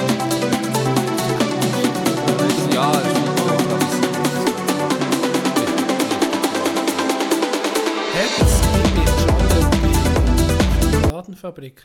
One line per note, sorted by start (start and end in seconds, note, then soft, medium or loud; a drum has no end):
0.00 1.37 C3 medium
0.00 1.36 G3 medium
0.00 1.37 A3 medium
0.00 1.37 E4 medium
0.00 1.36 G4 medium
0.00 riser medium
0.08 0.14 G3 medium
0.08 0.17 E4 medium
0.08 snare medium
0.08 closed hi-hat medium
0.08 shaker medium
0.20 0.25 C4 medium
0.20 0.28 E4 medium
0.20 closed hi-hat soft
0.20 shaker soft
0.31 0.34 G3 medium
0.31 0.39 E4 medium
0.31 open hi-hat loud
0.31 shaker medium
0.41 0.47 G3 medium
0.41 0.50 B3 medium
0.41 0.50 B4 medium
0.41 0.50 B4 loud
0.41 closed hi-hat soft
0.41 shaker soft
0.52 0.58 C4 medium
0.52 0.61 E4 medium
0.52 snare medium
0.52 closed hi-hat medium
0.52 shaker medium
0.63 0.67 G3 medium
0.63 0.72 E4 medium
0.63 closed hi-hat medium
0.63 shaker soft
0.74 0.80 G3 medium
0.74 0.83 A3 medium
0.74 0.83 A4 medium
0.74 open hi-hat loud
0.74 shaker medium
0.85 0.91 C4 medium
0.85 0.94 E4 medium
0.85 closed hi-hat soft
0.85 shaker soft
0.96 1.05 F#3 medium
0.96 1.01 C4 medium
0.96 1.05 F#4 medium
0.96 snare medium
0.96 closed hi-hat medium
0.96 shaker medium
1.07 1.16 E4 medium
1.07 1.10 A4 medium
1.07 closed hi-hat soft
1.07 shaker soft
1.18 1.27 F#3 medium
1.18 1.26 A3 medium
1.18 1.27 F#4 medium
1.18 open hi-hat loud
1.18 shaker medium
1.29 1.38 E4 medium
1.29 1.34 A4 medium
1.29 closed hi-hat soft
1.29 shaker soft
1.40 4.87 D3 medium
1.40 4.87 F#3 medium
1.40 1.45 F#3 medium
1.40 4.87 B3 medium
1.40 1.48 D4 medium
1.40 4.87 F#4 medium
1.40 4.87 B4 medium
1.40 1.48 D5 loud
1.40 1.49 D5 loud
1.40 snare medium
1.40 closed hi-hat medium
1.40 shaker soft
1.51 1.56 D4 medium
1.51 1.59 F#4 medium
1.51 closed hi-hat soft
1.62 1.65 F#3 medium
1.62 1.70 F#4 medium
1.62 snare medium
1.62 open hi-hat loud
1.62 shaker medium
1.73 1.78 F#3 medium
1.73 1.81 B3 medium
1.73 1.81 B4 loud
1.73 closed hi-hat soft
1.73 shaker soft
1.84 1.89 D4 medium
1.84 1.92 F#4 medium
1.84 snare medium
1.84 closed hi-hat medium
1.84 shaker medium
1.95 1.98 F#3 medium
1.95 2.03 F#4 medium
1.95 closed hi-hat soft
1.95 shaker soft
2.06 2.11 F#3 medium
2.06 2.14 E4 medium
2.06 2.14 E5 loud
2.06 2.14 E5 medium
2.06 snare medium
2.06 open hi-hat loud
2.06 shaker medium
2.17 2.22 D4 medium
2.17 2.25 F#4 medium
2.17 closed hi-hat medium
2.17 shaker soft
2.28 2.31 F#3 medium
2.28 2.36 F#4 medium
2.28 snare medium
2.28 closed hi-hat medium
2.28 shaker soft
2.39 2.44 F#3 medium
2.39 2.47 D4 medium
2.39 2.47 D5 medium
2.39 closed hi-hat medium
2.39 shaker soft
2.49 2.55 D4 medium
2.49 2.58 F#4 medium
2.49 snare medium
2.49 open hi-hat loud
2.49 shaker medium
2.61 2.64 F#3 medium
2.61 closed hi-hat soft
2.61 shaker soft
2.72 2.77 F#3 medium
2.72 2.80 F#4 medium
2.72 snare medium
2.72 closed hi-hat medium
2.72 shaker medium
2.82 2.88 D4 medium
2.82 2.91 F#4 medium
2.82 closed hi-hat soft
2.82 shaker soft
2.93 2.96 F#3 medium
2.93 3.02 F#4 medium
2.93 snare medium
2.93 open hi-hat loud
2.93 shaker medium
3.04 3.09 F#3 medium
3.04 3.13 D4 medium
3.04 3.13 D5 medium
3.04 closed hi-hat soft
3.04 shaker soft
3.15 3.20 D4 medium
3.15 3.24 F#4 medium
3.15 snare medium
3.15 closed hi-hat medium
3.15 shaker soft
3.26 3.29 F#3 medium
3.26 3.35 F#4 medium
3.26 closed hi-hat soft
3.37 3.42 F#3 medium
3.37 3.46 F#4 medium
3.37 snare medium
3.37 open hi-hat loud
3.37 shaker medium
3.48 3.53 D4 medium
3.48 3.56 D4 medium
3.48 3.57 D5 loud
3.48 closed hi-hat medium
3.48 shaker soft
3.59 3.62 F#3 medium
3.59 3.68 F#4 medium
3.59 snare medium
3.59 closed hi-hat medium
3.59 shaker medium
3.70 3.75 F#3 medium
3.70 3.78 F#4 medium
3.70 closed hi-hat medium
3.70 shaker soft
3.81 3.86 D4 medium
3.81 3.89 F#4 medium
3.81 snare medium
3.81 open hi-hat loud
3.81 shaker medium
3.92 3.95 F#3 medium
3.92 4.00 B3 medium
3.92 4.00 B4 medium
3.92 closed hi-hat medium
3.92 shaker soft
4.03 4.08 F#3 medium
4.03 4.11 F#4 medium
4.03 snare medium
4.03 closed hi-hat medium
4.03 shaker soft
4.13 4.19 D4 medium
4.13 4.22 F#4 medium
4.13 closed hi-hat medium
4.13 shaker soft
4.25 4.28 F#3 medium
4.25 4.33 B3 medium
4.25 4.33 B4 medium
4.25 snare medium
4.25 open hi-hat loud
4.25 shaker medium
4.36 4.41 F#3 medium
4.36 4.44 F#4 medium
4.36 closed hi-hat medium
4.36 shaker soft
4.47 4.55 A3 medium
4.47 4.52 D4 medium
4.47 4.55 A4 medium
4.47 snare medium
4.47 closed hi-hat medium
4.47 shaker medium
4.57 4.61 F#3 medium
4.57 4.66 F#4 medium
4.57 closed hi-hat soft
4.57 shaker soft
4.68 4.74 F#3 medium
4.68 4.77 D4 medium
4.68 4.77 D5 medium
4.68 snare medium
4.68 open hi-hat loud
4.68 shaker medium
4.79 4.85 D4 medium
4.79 4.88 F#4 medium
4.79 closed hi-hat soft
4.79 shaker soft
4.90 7.94 E3 medium
4.90 4.94 G3 medium
4.90 7.94 A3 medium
4.90 7.94 C4 medium
4.90 4.99 C4 medium
4.90 7.94 G4 medium
4.90 7.94 A4 medium
4.90 4.99 C5 loud
4.90 4.99 C5 medium
4.90 snare medium
4.90 closed hi-hat medium
4.90 shaker soft
5.01 5.07 G3 medium
5.01 5.10 E4 medium
5.01 snare medium
5.01 closed hi-hat medium
5.12 5.17 C4 medium
5.12 5.21 E4 medium
5.12 snare medium
5.12 open hi-hat loud
5.12 shaker medium
5.23 5.26 G3 medium
5.23 5.32 B3 medium
5.23 5.32 B4 loud
5.23 snare medium
5.23 closed hi-hat medium
5.23 shaker soft
5.34 5.39 G3 medium
5.34 5.43 E4 medium
5.34 snare medium
5.34 closed hi-hat medium
5.34 shaker soft
5.45 5.50 C4 medium
5.45 5.53 E4 medium
5.45 5.54 E4 medium
5.45 snare medium
5.45 closed hi-hat medium
5.45 shaker soft
5.56 5.59 G3 medium
5.56 5.64 D4 medium
5.56 5.64 D5 medium
5.56 5.65 D5 loud
5.56 snare medium
5.56 open hi-hat loud
5.56 shaker medium
5.67 5.72 G3 medium
5.67 5.75 E4 medium
5.67 5.76 E4 medium
5.67 snare medium
5.67 closed hi-hat medium
5.67 shaker soft
5.78 5.83 C4 medium
5.78 5.86 E4 medium
5.78 snare loud
5.78 closed hi-hat medium
5.78 shaker medium
5.89 5.92 G3 medium
5.89 5.97 C4 medium
5.89 5.97 C5 medium
5.89 snare medium
5.89 closed hi-hat medium
5.89 shaker soft
6.00 6.05 G3 medium
6.00 6.08 E4 medium
6.00 snare loud
6.00 open hi-hat loud
6.00 shaker medium
6.11 6.16 C4 medium
6.11 snare medium
6.11 closed hi-hat medium
6.11 shaker soft
6.22 6.25 G3 medium
6.22 6.30 E4 medium
6.22 snare loud
6.22 closed hi-hat medium
6.22 shaker soft
6.33 6.38 G3 medium
6.33 6.41 E4 medium
6.33 snare medium
6.33 closed hi-hat medium
6.33 shaker soft
6.43 6.49 C4 medium
6.43 6.52 E4 medium
6.43 snare loud
6.43 open hi-hat loud
6.43 shaker medium
6.55 6.58 G3 medium
6.55 6.63 C4 medium
6.55 6.63 C5 loud
6.55 snare medium
6.55 closed hi-hat medium
6.55 shaker soft
6.65 6.71 G3 medium
6.65 6.74 E4 medium
6.65 snare loud
6.65 closed hi-hat medium
6.65 shaker soft
6.76 6.82 C4 medium
6.76 6.85 E4 medium
6.76 snare medium
6.76 closed hi-hat medium
6.76 shaker soft
6.88 6.91 G3 medium
6.88 6.96 E4 medium
6.88 snare loud
6.88 open hi-hat loud
6.88 shaker medium
6.99 7.04 G3 medium
6.99 7.07 C4 medium
6.99 7.07 C5 loud
6.99 snare loud
6.99 closed hi-hat medium
6.99 shaker soft
7.09 7.15 C4 medium
7.09 7.18 E4 medium
7.09 snare loud
7.09 closed hi-hat medium
7.09 shaker medium
7.20 7.24 G3 medium
7.20 7.29 E4 medium
7.20 snare medium
7.20 closed hi-hat medium
7.20 shaker soft
7.31 7.36 G3 medium
7.31 7.40 E4 medium
7.31 snare loud
7.31 open hi-hat loud
7.31 shaker medium
7.42 7.51 B3 medium
7.42 7.47 C4 medium
7.42 7.51 B4 medium
7.42 7.51 B4 loud
7.42 snare medium
7.42 closed hi-hat medium
7.42 shaker soft
7.53 7.56 G3 medium
7.53 7.62 E4 medium
7.53 snare loud
7.53 closed hi-hat medium
7.53 reverse cymbal medium
7.53 shaker soft
7.64 7.69 G3 medium
7.64 7.73 E4 medium
7.64 snare loud
7.64 closed hi-hat medium
7.64 shaker soft
7.75 7.84 A3 medium
7.75 7.78 C4 medium
7.75 7.83 A4 medium
7.75 7.84 A4 medium
7.75 snare loud
7.75 open hi-hat loud
7.75 shaker medium
7.86 7.94 E4 medium
7.86 7.89 E4 medium
7.86 snare medium
7.86 closed hi-hat medium
7.86 shaker soft
7.97 8.00 G4 medium
8.08 8.11 G3 medium
8.19 8.22 G3 medium
8.30 8.38 C5 medium
8.41 11.10 D3 medium
8.41 11.10 G3 medium
8.41 8.44 G3 medium
8.41 11.10 B3 medium
8.41 8.49 B3 medium
8.41 11.10 E4 medium
8.41 11.10 G4 medium
8.41 8.49 B4 loud
8.41 kick loud
8.41 closed hi-hat medium
8.41 crash medium
8.41 impact medium
8.41 shaker soft
8.52 8.61 E1 medium
8.52 8.57 G3 medium
8.52 8.60 E4 medium
8.52 closed hi-hat medium
8.63 8.72 E1 loud
8.63 8.68 D4 medium
8.63 8.71 E4 medium
8.63 open hi-hat loud
8.63 shaker medium
8.74 8.83 E1 loud
8.74 8.77 G3 medium
8.74 8.82 A3 medium
8.74 8.82 A4 loud
8.74 closed hi-hat medium
8.74 shaker soft
8.85 8.90 G3 medium
8.85 8.93 E4 medium
8.85 kick loud
8.85 snare loud
8.85 closed hi-hat medium
8.85 shaker soft
8.96 9.05 E1 medium
8.96 9.01 D4 medium
8.96 9.04 E4 medium
8.96 closed hi-hat medium
9.06 9.15 D1 loud
9.06 9.10 G3 medium
9.06 9.15 B3 medium
9.06 9.15 B4 loud
9.06 open hi-hat loud
9.06 shaker medium
9.17 9.26 E1 medium
9.17 9.23 G3 medium
9.17 9.26 E4 medium
9.17 closed hi-hat medium
9.17 shaker soft
9.28 9.34 D4 medium
9.28 9.37 E4 medium
9.28 kick loud
9.28 closed hi-hat medium
9.28 shaker soft
9.39 9.48 E1 medium
9.39 9.42 G3 medium
9.39 9.48 B3 medium
9.39 9.48 B4 medium
9.39 closed hi-hat medium
9.50 9.59 E1 loud
9.50 9.55 G3 medium
9.50 9.59 E4 medium
9.50 kick medium
9.50 open hi-hat loud
9.50 shaker medium
9.61 9.70 E1 medium
9.61 9.66 D4 medium
9.61 closed hi-hat medium
9.61 shaker medium
9.72 9.75 G3 medium
9.72 9.81 E4 medium
9.72 kick loud
9.72 snare loud
9.72 closed hi-hat medium
9.72 shaker soft
9.83 9.92 E1 medium
9.83 9.88 G3 medium
9.83 9.92 E4 medium
9.83 closed hi-hat medium
9.93 10.03 E1 loud
9.93 9.99 D4 medium
9.93 10.03 E4 medium
9.93 open hi-hat loud
9.93 shaker loud
10.05 10.14 E1 medium
10.05 10.08 G3 medium
10.05 10.13 B3 medium
10.05 10.13 B4 loud
10.05 10.14 B4 medium
10.05 closed hi-hat medium
10.05 shaker medium
10.16 10.21 G3 medium
10.16 10.24 E4 medium
10.16 kick loud
10.16 closed hi-hat medium
10.16 shaker soft
10.27 10.36 E1 medium
10.27 10.32 D4 medium
10.27 10.35 E4 medium
10.27 closed hi-hat medium
10.38 10.47 E1 loud
10.38 10.41 G3 medium
10.38 10.46 E4 medium
10.38 open hi-hat loud
10.38 shaker medium
10.49 10.58 E1 medium
10.49 10.54 G3 medium
10.49 10.57 B3 medium
10.49 10.57 B4 loud
10.49 10.57 B4 medium
10.49 closed hi-hat medium
10.49 shaker medium
10.60 10.65 D4 medium
10.60 10.68 E4 medium
10.60 kick loud
10.60 snare loud
10.60 closed hi-hat medium
10.60 shaker soft
10.71 10.80 E1 medium
10.71 10.74 G3 medium
10.71 10.79 E4 medium
10.71 closed hi-hat medium
10.82 10.91 D1 loud
10.82 10.87 G3 medium
10.82 10.90 E4 medium
10.82 open hi-hat loud
10.82 shaker loud
10.93 11.02 E1 medium
10.93 11.01 A3 medium
10.93 10.98 D4 medium
10.93 11.01 A4 medium
10.93 11.01 A4 loud
10.93 closed hi-hat medium
10.93 shaker medium
11.03 11.07 G3 medium
11.03 11.10 E4 medium
11.03 kick loud
11.03 closed hi-hat medium
11.03 shaker soft